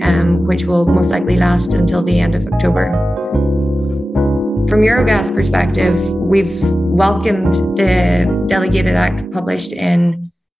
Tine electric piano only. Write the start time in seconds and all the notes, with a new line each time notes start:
0.05 F#3 C#4 D#4 F4 A#4
0.87 G3 C#4 D#4 F4 A#4
1.68 G#3 C4 D#4 F#4
1.72 A#4
2.52 D#5 G#5
2.76 C5 F#5
2.93 A#4 D#5
3.17 F#4 C5
3.33 G#3 C#4 D#4 F4 B4
4.15 G#3 C#4 D#4 F4 B4
4.97 G#3 C#4 F4 F#4 A#4
5.79 G3 D4 E4 F#4 A4
5.88 B4
6.61 F#3 C#4 D#4 F4 A#4
7.44 G3 C#4 D#4 F4 A#4
8.24 G#3 C4 D#4 F#4
8.29 A#4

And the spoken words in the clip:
um, which will most likely last until the end of October. From Eurogas perspective, we've welcomed the Delegated Act published in